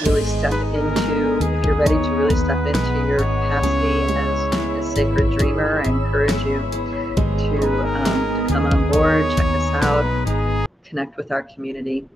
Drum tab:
CC |x---------------|----------------|----------------|
HH |x-x-x-x-x-x-x-x-|x-x-x-x-x-x-x-x-|x-x-x-x-x-x-x-x-|
SD |----o-------o---|----o-------o---|----o-------o---|
BD |o------oo-o-----|-------oo-------|o------oo-o-----|